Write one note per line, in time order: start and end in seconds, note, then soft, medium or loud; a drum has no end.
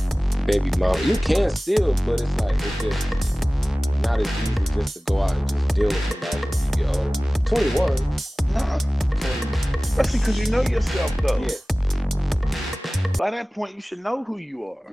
0.11 0.72 F#1 medium
0.11 kick loud
0.11 closed hi-hat medium
0.32 closed hi-hat medium
0.52 closed hi-hat medium
0.73 0.82 F#1 loud
0.73 kick loud
0.73 closed hi-hat medium
0.84 1.13 C#2 loud
0.84 cross-stick soft
0.94 snare loud
0.94 closed hi-hat medium
1.14 1.24 E1 loud
1.14 closed hi-hat medium
1.26 1.54 G#1 loud
1.26 kick medium
1.26 cross-stick soft
1.35 closed hi-hat medium
1.56 open hi-hat medium
1.77 2.37 F#1 medium
1.77 kick loud
1.77 closed hi-hat medium
1.97 closed hi-hat medium
2.18 closed hi-hat medium
2.39 2.48 F#1 loud
2.39 kick loud
2.39 closed hi-hat medium
2.50 2.69 F#1 loud
2.50 cross-stick medium
2.59 snare loud
2.59 closed hi-hat medium
2.70 3.10 F#1 medium
2.80 cross-stick medium
2.80 closed hi-hat medium
2.91 cross-stick medium
2.91 snare soft
3.01 closed hi-hat medium
3.12 3.41 E1 loud
3.12 cross-stick medium
3.21 kick medium
3.21 open hi-hat medium
3.42 4.03 C#2 loud
3.42 kick loud
3.42 closed hi-hat medium
3.63 closed hi-hat soft
3.84 closed hi-hat medium
4.04 4.13 C#2 loud
4.04 kick loud
4.04 closed hi-hat medium
4.15 4.44 G#1 loud
4.15 cross-stick medium
4.25 snare loud
4.25 closed hi-hat medium
4.45 4.55 B1 loud
4.45 closed hi-hat soft
4.57 4.85 D2 loud
4.57 kick medium
4.57 cross-stick medium
4.66 closed hi-hat medium
4.87 open hi-hat medium
5.08 5.68 C#2 loud
5.08 kick loud
5.08 closed hi-hat medium
5.28 closed hi-hat medium
5.49 closed hi-hat medium
5.70 5.79 C#2 loud
5.70 kick loud
5.70 closed hi-hat medium
5.81 6.10 G#1 loud
5.81 cross-stick medium
5.90 snare loud
5.90 closed hi-hat medium
6.11 cross-stick medium
6.11 closed hi-hat medium
6.22 cross-stick medium
6.22 snare soft
6.32 6.72 C#2 loud
6.32 closed hi-hat medium
6.43 cross-stick medium
6.52 kick medium
6.52 open hi-hat medium
6.73 7.34 C#2 loud
6.73 kick loud
6.73 closed hi-hat medium
6.94 closed hi-hat medium
7.14 closed hi-hat medium
7.35 7.45 C#2 loud
7.35 kick loud
7.35 closed hi-hat medium
7.46 7.75 G#1 loud
7.46 cross-stick medium
7.56 snare loud
7.56 closed hi-hat medium
7.77 7.86 B1 loud
7.77 closed hi-hat medium
7.88 8.16 D2 loud
7.88 kick medium
7.88 cross-stick medium
7.97 closed hi-hat medium
8.18 open hi-hat loud
8.39 8.99 C#2 loud
8.39 kick loud
8.39 closed hi-hat medium
8.59 closed hi-hat medium
8.80 closed hi-hat medium
9.01 9.10 C#2 loud
9.01 kick loud
9.01 closed hi-hat medium
9.12 9.31 G#1 loud
9.12 cross-stick medium
9.21 snare loud
9.21 closed hi-hat medium
9.33 9.72 C#2 loud
9.42 cross-stick medium
9.42 closed hi-hat medium
9.53 kick medium
9.53 cross-stick medium
9.53 snare soft
9.63 closed hi-hat medium
9.74 10.03 C#2 loud
9.74 cross-stick medium
9.83 kick medium
9.83 open hi-hat loud
10.04 10.65 F#1 loud
10.04 kick loud
10.04 closed hi-hat medium
10.04 crash medium
10.25 closed hi-hat medium
10.45 closed hi-hat medium
10.66 10.76 F#1 loud
10.66 kick loud
10.66 closed hi-hat medium
10.77 11.06 C#2 loud
10.77 cross-stick medium
10.87 snare loud
10.87 closed hi-hat medium
11.08 11.17 E1 loud
11.08 closed hi-hat medium
11.19 11.47 G#1 medium
11.19 kick medium
11.19 cross-stick medium
11.28 closed hi-hat medium
11.49 open hi-hat loud
11.70 12.30 F#1 loud
11.70 kick loud
11.70 closed hi-hat medium
11.90 closed hi-hat medium
12.11 closed hi-hat medium
12.32 12.41 F#1 loud
12.32 kick loud
12.32 closed hi-hat medium
12.43 12.72 C#2 loud
12.43 cross-stick medium
12.52 snare loud
12.52 closed hi-hat medium
12.73 cross-stick medium
12.73 closed hi-hat medium
12.84 cross-stick soft
12.84 snare soft
12.94 13.19 F#2 loud
12.94 closed hi-hat medium
13.05 cross-stick medium
13.14 kick medium
13.14 open hi-hat loud